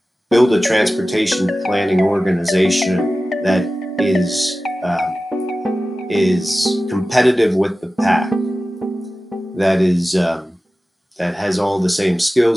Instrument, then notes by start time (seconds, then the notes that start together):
synth pluck
0.31 A#3 C#4 F#4
0.65 C#5
0.81 A#3 C#4 F#4
1.31 A#3 C#4 F#4 B4
1.49 C#5
1.65 F#5
1.99 E5
2.48 D5
2.65 A#3 C#4 F#4
2.82 E5
2.98 B3 D4 F#4
3.32 D5
3.48 B3 D4 F#4
3.98 B3 D4 F#4 C#5
4.15 D5
4.65 F#5
4.99 F#5
5.31 B3 D4 F#4
5.65 A3 B3 G4
6.15 A3 B3 G4
6.65 A3 B3 G4
7.98 A3 B3 G4
8.32 A3 B3 G4
8.81 A3 B3 G4
9.32 A3 B3 G4
10.65 A3 B3 G4